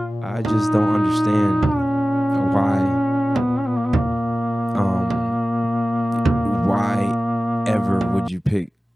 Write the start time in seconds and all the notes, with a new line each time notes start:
Already playing: A#2 F4
0.45 D#4, frame drum
1.63 C#4, frame drum
3.36 B3, frame drum
3.59 C#4
3.67 B3
3.78 A#3
3.86 B3
3.93 A#3, frame drum
5.10 frame drum
6.25 frame drum
8.01 frame drum